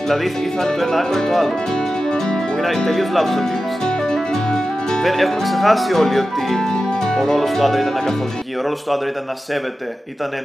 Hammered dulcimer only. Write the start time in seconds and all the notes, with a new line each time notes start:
0.61 D4
0.80 B3
0.98 C4
1.14 D4
1.51 E4
1.68 F#4
2.04 D4
2.22 E4
2.42 E4
2.58 D4
2.74 E4
3.11 G4
3.27 F#4
3.63 E4
3.81 F#4
4.00 D4
4.16 E4
4.33 F#4
4.70 G4
4.87 A4
5.24 F#4
5.41 G4
5.78 F#4
5.94 G4
6.30 B4
6.47 A4
6.84 G4
7.02 F#4
7.38 E4
7.54 F#4
7.92 G4